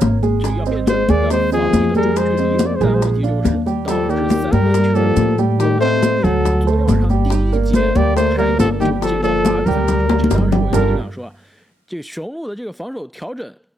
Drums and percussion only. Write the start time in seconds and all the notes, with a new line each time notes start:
0.01 high bongo, low bongo, high conga, maracas
0.23 high bongo, high conga, maracas
0.44 high bongo, maracas
0.66 high bongo, high conga, maracas
0.87 high bongo, high conga, maracas
1.09 high bongo, high conga, maracas
1.30 high bongo, high conga, maracas
1.52 high conga, maracas
1.73 high bongo, low bongo, high conga, maracas
1.94 high bongo, high conga, maracas
2.16 high bongo, high conga, maracas
2.37 high bongo, high conga, maracas
2.59 high bongo, high conga, maracas
2.81 high bongo, low conga, maracas
3.02 high bongo, high conga, maracas
3.23 high conga, maracas
3.45 high bongo, low bongo, high conga, maracas
3.66 high bongo, high conga, maracas
3.88 high bongo, high conga, maracas
4.09 high bongo, high conga, maracas
4.30 high bongo, high conga, maracas
4.52 high bongo, high conga, maracas
4.74 high bongo, high conga, maracas
4.95 high conga, maracas
5.16 high bongo, low bongo, high conga, maracas
5.38 high bongo, high conga, maracas
5.60 high bongo, high conga, maracas
5.81 high bongo, high conga, maracas
6.03 high bongo, high conga, maracas
6.24 high bongo, low conga, maracas
6.45 high bongo, high conga, low conga, maracas
6.67 high conga, maracas
6.88 high bongo, low bongo, high conga, maracas
7.09 high bongo, high conga, maracas
7.30 high bongo, high conga, maracas
7.52 high bongo, high conga, maracas
7.73 high bongo, high conga, maracas
7.95 high bongo, high conga, maracas
8.17 high bongo, high conga, maracas
8.38 high conga, maracas
8.60 high bongo, low bongo, high conga, maracas
8.81 high bongo, high conga, maracas
9.02 high bongo, high conga, maracas
9.24 high bongo, high conga, maracas
9.45 high bongo, high conga, maracas
9.66 high bongo, low conga, maracas
9.88 high bongo, high conga, low conga, maracas
10.09 high bongo, high conga, maracas
10.24 high conga
10.31 high bongo, maracas
10.38 low conga
10.52 low bongo, low conga, maracas
10.73 low bongo, low conga, maracas